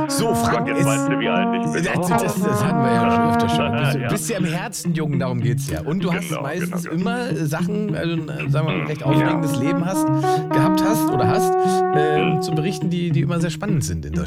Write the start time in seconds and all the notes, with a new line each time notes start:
0.08 C#4
0.20 D#3 A#3
0.50 D#3 A#3
0.64 C#4
0.79 C#3
1.07 D#3
1.23 A#3
1.36 F#3
1.65 D#3
1.94 F3
2.10 A#3
2.25 G#3
2.36 F#3
2.41 G#3
2.65 F#3 A#3
2.94 F3
3.24 D#3
3.52 D#3
3.81 C#3
4.11 D#3
4.40 D#3
4.85 F3
5.13 F3
5.42 C#3
5.72 D#3
6.01 F3
6.30 D#3
6.59 F3
7.02 F#3
7.30 D#3
7.59 F3
7.89 D#3
8.18 D#3
8.46 C#3
8.76 D#3
9.05 C#3 D#4
9.36 C#4
9.50 D#3
9.64 C#4
9.80 D#3
9.93 D#4
10.08 C#3
10.23 F#4
10.36 D#3
10.51 D#4
10.65 F#3
10.94 D#3
11.09 F#4
11.22 F3
11.65 F#3
11.94 D#3
12.23 F3
12.52 D#3
12.82 D#3
13.11 C#3
13.40 D#3
13.68 D#3
14.14 F3